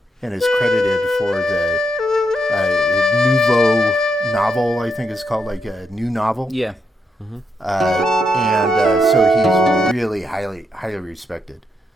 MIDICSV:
0, 0, Header, 1, 4, 480
1, 0, Start_track
1, 0, Tempo, 500000
1, 9516, End_track
2, 0, Start_track
2, 0, Title_t, "Dizi"
2, 0, Program_c, 0, 73
2, 389, Note_on_c, 0, 71, 74
2, 1277, Note_on_c, 0, 74, 70
2, 1292, Note_off_c, 0, 71, 0
2, 1911, Note_on_c, 0, 69, 67
2, 1926, Note_off_c, 0, 74, 0
2, 2252, Note_on_c, 0, 74, 87
2, 2266, Note_off_c, 0, 69, 0
2, 5301, Note_off_c, 0, 74, 0
2, 7528, Note_on_c, 0, 78, 72
2, 7710, Note_on_c, 0, 81, 77
2, 7724, Note_off_c, 0, 78, 0
2, 7904, Note_off_c, 0, 81, 0
2, 7916, Note_on_c, 0, 81, 81
2, 8315, Note_on_c, 0, 78, 71
2, 8330, Note_off_c, 0, 81, 0
2, 8494, Note_on_c, 0, 76, 60
2, 8508, Note_off_c, 0, 78, 0
2, 8681, Note_on_c, 0, 78, 69
2, 8696, Note_off_c, 0, 76, 0
2, 9073, Note_off_c, 0, 78, 0
2, 9079, Note_on_c, 0, 78, 76
2, 9516, Note_off_c, 0, 78, 0
2, 9516, End_track
3, 0, Start_track
3, 0, Title_t, "Hammered dulcimer"
3, 0, Program_c, 1, 15
3, 7490, Note_on_c, 1, 66, 62
3, 7671, Note_on_c, 1, 69, 61
3, 7874, Note_off_c, 1, 69, 0
3, 7878, Note_on_c, 1, 69, 62
3, 8281, Note_off_c, 1, 66, 0
3, 8285, Note_on_c, 1, 66, 63
3, 8495, Note_on_c, 1, 64, 55
3, 8670, Note_off_c, 1, 66, 0
3, 8674, Note_on_c, 1, 66, 58
3, 9060, Note_off_c, 1, 66, 0
3, 9064, Note_on_c, 1, 66, 57
3, 9137, Note_off_c, 1, 66, 0
3, 9141, Note_on_c, 1, 66, 42
3, 9202, Note_off_c, 1, 66, 0
3, 9206, Note_on_c, 1, 66, 46
3, 9284, Note_off_c, 1, 66, 0
3, 9288, Note_on_c, 1, 66, 39
3, 9344, Note_off_c, 1, 66, 0
3, 9348, Note_on_c, 1, 66, 41
3, 9440, Note_off_c, 1, 66, 0
3, 9444, Note_on_c, 1, 66, 38
3, 9494, Note_off_c, 1, 66, 0
3, 9516, Note_off_c, 1, 64, 0
3, 9516, Note_off_c, 1, 69, 0
3, 9516, End_track
4, 0, Start_track
4, 0, Title_t, "Guzheng"
4, 0, Program_c, 2, 107
4, 7490, Note_on_c, 2, 54, 42
4, 9051, Note_off_c, 2, 54, 0
4, 9062, Note_on_c, 2, 54, 48
4, 9274, Note_on_c, 2, 62, 40
4, 9465, Note_on_c, 2, 66, 41
4, 9516, Note_off_c, 2, 54, 0
4, 9516, Note_off_c, 2, 62, 0
4, 9516, Note_off_c, 2, 66, 0
4, 9516, End_track
0, 0, End_of_file